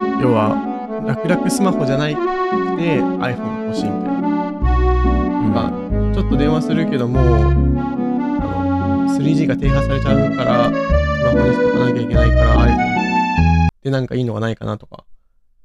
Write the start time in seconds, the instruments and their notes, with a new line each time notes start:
Already playing: accordion F#4
0.00 upright piano G#3 A3 C#4 F#4
0.23 accordion D4
0.41 upright piano G#3 A3 C#4 F#4, accordion C#4
0.63 accordion B3
0.87 accordion A3
1.00 accordion A3
1.13 accordion A3
1.26 upright piano A3 B3 D4 F#4, accordion C#4
1.56 accordion B3
1.68 accordion A3, upright piano A3 B3 D4 F#4
2.12 accordion F#4
2.17 accordion F4
2.24 accordion F#4
2.51 upright piano F#3 G#3 C#4 F#4
2.74 accordion D4
2.78 accordion C#4
2.86 accordion D4
2.93 upright piano F#3 G#3 C#4 F#4, accordion C#4
3.15 accordion B3
3.36 accordion A3
3.76 upright piano F#3 A3 D4 F#4, accordion B3
4.05 accordion C#4
4.18 upright piano F#3 A3 D4 F#4, accordion D4
4.62 upright bass B1, accordion F#4
5.04 upright piano F#3 A3 B3 D4
5.27 accordion D4
5.46 upright piano F#3 A3 B3 D4, accordion C#4
5.68 accordion B3
5.89 upright bass G#1, accordion G#3
6.30 upright piano D3 G#3 B3 D4, accordion B3
6.60 accordion A3
6.71 upright piano D3 G#3 B3 D4, accordion G#3
7.14 upright bass C#2, accordion F4
7.56 upright piano F3 G#3 B3 C#4
7.74 accordion C#4
7.94 upright piano F3 G#3 B3 C#4, accordion B3
8.16 accordion D4
8.38 upright bass F#2, accordion C#4
8.80 upright piano C#3 F#3 A3 C#4
9.22 upright piano C#3 F#3 A3 C#4
9.63 upright bass A1, accordion C#5
9.88 accordion C#5
10.07 upright piano E3 G#3 A3 C#4, accordion E5
10.30 accordion E5
10.47 upright piano E3 G#3 A3 C#4, accordion D5
10.72 accordion C#5
10.90 upright bass D2, accordion D5
11.31 upright piano F3 A3 B3 D4, accordion B4
11.72 upright piano F3 A3 B3 D4
12.13 upright bass B1, accordion D#5
12.35 accordion D#5
12.54 upright piano F#3 A3 B3 D#4, accordion G#5
12.66 accordion G#5
12.77 accordion F#5
12.95 upright piano F#3 A3 B3 D#4, accordion A5
13.35 upright bass E2, accordion G#5